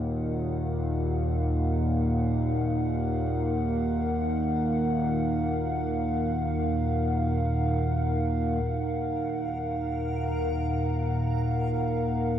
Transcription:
Already playing: D#2 A#2 D#4 A#4 F5 F#5
8.62 D#2 A#2 A#4

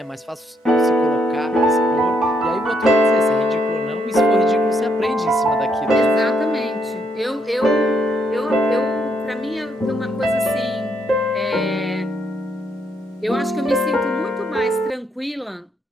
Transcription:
Already playing: B4 E5
0.65 B3 E4 A4 D5 F#5
1.53 B3 E4 A4 D5 G#5
1.63 A5
1.97 F#5 B5
2.22 A5 D6
2.41 B5 E6
2.65 C#6 F#6
2.82 A3 D4 G4 C5 E5
4.14 A3 D4 G4 C5 F5
5.03 G5 C6
5.27 F5 B5
5.45 E5 A5
5.69 D5 G5
5.87 A3 D4 G4 C5 E5
7.61 A3 D4 G4 C5 D5
8.49 A3 D4 G4 C5 E5
9.80 A2 G3 C4
10.23 E5
10.46 D5
11.09 C5
11.52 D#3 F#3 C#4 A#4
13.28 G3 A#3 F4
13.65 D5
13.71 C5
13.93 A#4
14.55 A4

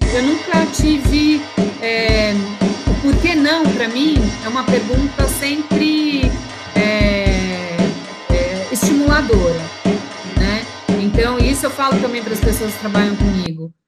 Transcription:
0.01 kick, crash
0.27 crash
0.53 snare, crash
0.79 kick, crash
1.04 kick, crash
1.31 crash
1.57 snare, crash
1.83 crash
1.96 snare
2.08 kick, crash
2.35 crash
2.61 snare, crash
2.87 kick, crash
3.13 kick, crash
3.38 crash
3.64 snare, crash
3.90 crash
4.04 snare
4.15 kick, crash
4.42 crash
4.67 snare, crash
4.93 kick, crash
5.19 kick, crash
5.45 crash
5.71 snare, crash
5.97 crash
6.11 snare
6.23 kick, crash
6.49 crash
6.75 snare, crash
7.00 kick, crash
7.26 kick, crash
7.52 crash
7.78 snare, crash
8.04 crash
8.30 kick, crash
8.56 crash
8.82 snare, crash
9.07 kick, crash
9.33 kick, crash
9.59 crash
9.85 snare, crash
10.11 crash
10.24 snare
10.36 kick, crash
10.62 crash
10.88 snare, crash
11.14 kick, crash
11.40 kick, crash
11.66 crash
11.91 snare, crash
12.17 crash
12.30 snare
12.42 kick, crash
12.68 crash
12.94 snare, crash
13.20 kick, crash

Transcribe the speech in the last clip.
Eu nunca tive é, o porquê não, para mim, é uma pergunta sempre é, é, estimuladora, né? Então, isso eu falo também para as pessoas que trabalham comigo.